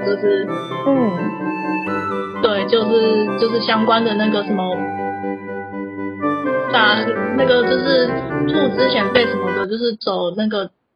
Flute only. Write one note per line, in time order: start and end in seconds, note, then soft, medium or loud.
0.00 0.25 D5 medium
0.48 0.73 D6 loud
0.71 0.95 C6 medium
0.96 1.21 B5 medium
1.19 1.41 A5 medium
1.43 1.89 A5 medium
1.87 2.13 E6 medium
2.11 2.34 D6 medium
2.35 2.41 C6 medium
2.58 2.64 B5 medium
2.80 3.26 A5 medium
3.27 3.51 D6 medium
3.49 3.73 C6 medium
3.74 3.90 B5 medium
3.91 3.99 B5 medium
3.97 4.37 A5 medium
4.36 4.49 G5 medium
4.47 4.72 F#5 medium
4.72 5.46 G5 medium
6.22 6.46 D6 medium
6.44 6.68 C6 medium
6.69 6.75 B5 medium
6.93 6.99 A5 medium
7.16 7.38 G5 medium
7.38 7.44 E5 medium
7.62 7.68 F#5 medium
7.84 8.07 E5 medium
8.08 8.14 C5 medium
8.31 8.55 D5 medium
8.54 8.79 G5 medium
8.77 9.01 B5 medium
9.00 9.25 D6 medium
9.24 9.49 C6 medium
9.47 9.64 B5 medium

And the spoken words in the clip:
就是嗯，对，就是就是相关的那个什么，咋那个就是付之前费什么的，就是走那个。